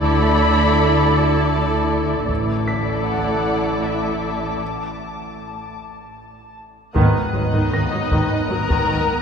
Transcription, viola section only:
\new Staff \with { instrumentName = "Viola section" } { \clef bass \time 3/4 \key a \mixolydian \tempo 4 = 78 << { e'2. | e'2. | r2. | \key gis \minor b2. | } \\ { a2. | a2. | r2. | dis16 r16 fis16 dis16 dis16 fis16 dis16 r16 fis16 dis16 dis16 r16 | } >> }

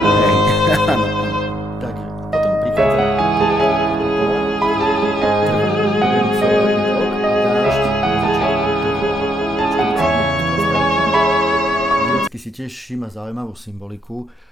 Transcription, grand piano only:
<<
  \new Staff \with { instrumentName = "Grand piano" } { \time 6/8 \key cis \minor \tempo 4. = 50 r2 r8 dis''8 | <gis' cis'' e''>16 fis''16 gis''16 a''16 <cis'' e'' gis''>4~ <cis'' e'' gis''>16 b''16 a''8 | <bis' dis'' gis''>4 fis''8 <gis' bis' dis''>4 dis''8 | <gis' cis'' e''>8 fis''16 a''16 <cis'' e'' gis''>4. a''16 fis''16 |
<cis'' e'' gis''>4 gis''8 <e'' gis'' b''>4 cis'''8 | }
  \new Staff \with { instrumentName = "Grand piano" } { \clef bass \time 6/8 \key cis \minor <gis,, gis, dis gis dis'>2. | cis,16 gis,16 e16 gis16 cis'16 e'16 cis'16 gis16 cis'16 e'16 cis'16 gis16 | gis,16 dis16 fis16 gis16 bis16 fis'16 bis16 gis16 bis16 fis'16 bis16 gis16 | cis,16 gis,16 e16 gis16 cis'16 e'16 cis'16 gis16 cis'16 e'16 cis'16 gis16 |
e,16 cis16 e16 gis16 cis'16 e'16 gis'16 e'16 gis'16 e'16 cis'16 gis16 | }
>>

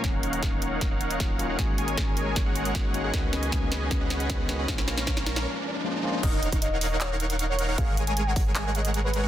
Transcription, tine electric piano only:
\new Staff \with { instrumentName = "Tine electric piano" } { \time 4/4 \key ees \minor \tempo 4 = 155 <ees ges bes des'>2. <ees ges bes des' f'>8 <ees ges bes des' f'>8 | <ees aes bes ges'>2. <ees bes des' ges'>8 <ees aes bes des' ges'>8 | <ees aes ces' des' ges'>2. <ees aes ces' des' ges'>8 <ees aes ces' des' ges'>8 | <f aes bes des' f'>2. <f aes bes des' f'>8 <f aes bes des' f'>8 |
r1 | r1 | }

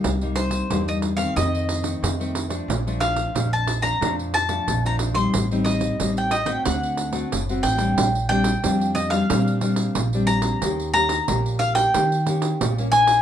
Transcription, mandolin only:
\new Staff \with { instrumentName = "Mandolin" } { \time 4/4 \key bes \major \tempo 4 = 91 r8 c''8. ees''8 f''16 ees''4. r8 | r8 f''8. a''8 bes''8 r16 a''8. bes''8 c'''16~ | c'''16 r16 ees''8. g''16 ees''16 g''16 fis''4 r8 g''8~ | g''8 g''4 ees''16 f''4. r16 bes''8~ |
bes''8 bes''4 f''16 g''4. r16 aes''8 | }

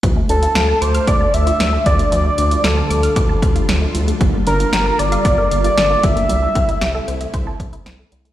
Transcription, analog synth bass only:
\new Staff \with { instrumentName = "Analog synth bass" } { \clef bass \time 4/4 \key d \minor \tempo 4 = 115 d,8 d,8 d,8 d,8 d,8 d,8 d,8 d,8 | d,8 d,8 d,8 d,8 d,8 d,8 d,8 d,8 | g,,8 g,,8 g,,8 g,,8 g,,8 g,,8 g,,8 g,,8 | c,8 c,8 c,8 c,8 c,8 c,8 c,8 c,8 | }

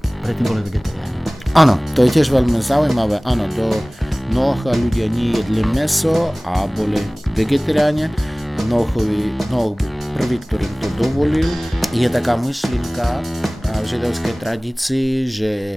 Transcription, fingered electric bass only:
\new Staff \with { instrumentName = "Fingered electric bass" } { \clef bass \time 4/4 \key d \mixolydian \tempo 4 = 148 g,,4.~ g,,16 g,,16 e,,4. d,8 | d,4.~ d,16 a,,16 c,2 | d,4.~ d,16 d,16 c,4. b,,8 | a,,4.~ a,,16 e,16 g,,2 |
a,,4.~ a,,16 a,,16 g,,4. a,,8 | d,4.~ d,16 a,,16 c,2 | d,4.~ d,16 d,16 c,4. d,8 | e,8. e,2 r8 e,8. |
e,4. e,16 e,2 r16 | }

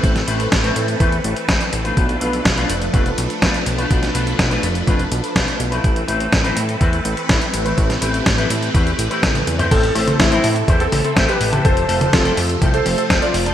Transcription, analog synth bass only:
\new Staff \with { instrumentName = "Analog synth bass" } { \clef bass \time 4/4 \key a \minor \tempo 4 = 124 a,,8 a,,8 a,,8 a,8 e,8 a,,8 a,,8 a,,8 | b,,8 b,,8 b,,8 f,,8 f,,8 b,,8 b,,8 b,,8 | b,,8 b,,8 b,,8 f,,8 f,,8 b,,8 b,,8 b,,8 | a,,8 a,,8 a,,8 a,8 e,8 a,,8 a,,8 a,,8 |
a,,8 a,,8 a,,8 a,8 e,8 a,,8 a,,8 e,8 | a,,8 a,,8 a,,8 a,8 e,8 a,,8 a,,8 a,,8 | f,,8 f,,8 f,,8 f,8 c,8 f,,8 f,,8 f,,8 | }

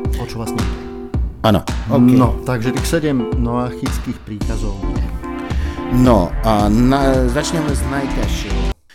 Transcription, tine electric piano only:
\new Staff \with { instrumentName = "Tine electric piano" } { \time 4/4 \key d \dorian \tempo 4 = 110 <b f' g'>8 r16 <b f' g'>4 r4. r16 <b f' g'>16 r16 | <b f' g'>8 r16 <b f' g'>8 r8 <b f' a'>4 r4 r16 | <c' d' f'>8 r16 <c' d' f'>8 r16 <c' d' f'>8 r16 <c' d' f'>16 <c' d' f'>8. r8. | <c' d' e'>8 r16 <c' d' f'>8 r16 <c' d' e'>8 r16 <c' d' f'>16 <c' d' e'>8. r16 <b f' g'>8 | }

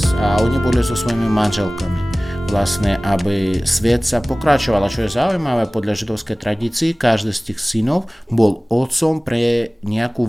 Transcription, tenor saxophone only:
\new Staff \with { instrumentName = "Tenor saxophone" } { \time 6/8 \key f \major \tempo 4. = 57 f'4 a'8 g'8 f'8 e'8 | f'2 r4 | e'4 g'8 a'4 r8 | bes'2 r4 | }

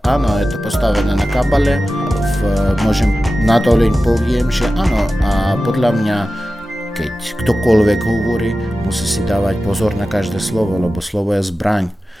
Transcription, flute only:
\new Staff \with { instrumentName = "Flute" } { \time 4/4 \key g \minor \tempo 4 = 131 d'''8. g'''8. f'''4 c''''8 bes'''4 | d'''8. g'''8. f'''4 c''''8 bes'''4 | d'''8. g'''8. f'''4 c''''8 a'''4 | d'''8. g'''8. f'''4 c''''8 a'''4 |
bes'''2. r4 | r1 | }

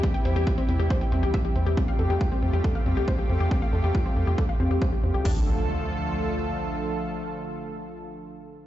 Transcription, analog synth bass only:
\new Staff \with { instrumentName = "Analog synth bass" } { \clef bass \time 4/4 \key d \minor \tempo 4 = 138 r8 e,16 e,16 r8 e,16 e,16 r8 e,16 c,16 r8 e,16 e,16 | r8 f,16 f,16 r8 f,16 f,16 r8 f,16 c,16 r8 f,16 f,16 | r8 f,16 f,16 r8 f,16 f,16 r8 f,16 f,16 r8 f,16 c,16 | d,2. r4 |
r1 | }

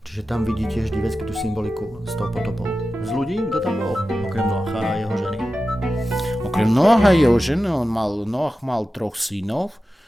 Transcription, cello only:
\new Staff \with { instrumentName = "Cello" } { \time 3/4 \key d \mixolydian \tempo 4 = 104 r4 g16 r4. r16 | r4 a16 r4. r16 | r16 bes16 r8 bes16 r4 e16 r16 g16 | r16 b16 r8 b16 r4 fis16 r16 a16 |
fis8 r2 r8 | }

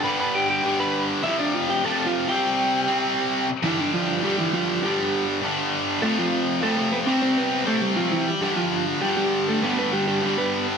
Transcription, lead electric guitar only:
\new Staff \with { instrumentName = "Lead electric guitar" } { \time 4/4 \key g \mixolydian \tempo 4 = 200 <b' b''>8 <b' b''>8 <g' g''>8 <g' g''>4 <b' b''>4 r8 | <e' e''>8 <d' d''>8 <f' f''>8 <g' g''>8 <a' a''>8. <f' f''>8. <g' g''>8~ | <g' g''>2.~ <g' g''>8 r8 | <e e'>8 <d' d''>8 <f f'>4 <g g'>8 <e e'>8 <f f'>4 |
<g g'>4. r2 r8 | <a a'>8 <f f'>4. <a a'>8 <a a'>8 <b b'>8 <c' c''>8 | <c' c''>8 <b b'>4 <a a'>8 <g g'>8 <f f'>8 <e e'>8. r16 | <g g'>8 <f f'>4 r8 <g g'>8 <g g'>4 <a a'>8 |
<b b'>8 <b b'>8 <g g'>8 <g g'>4 <b b'>4 r8 | }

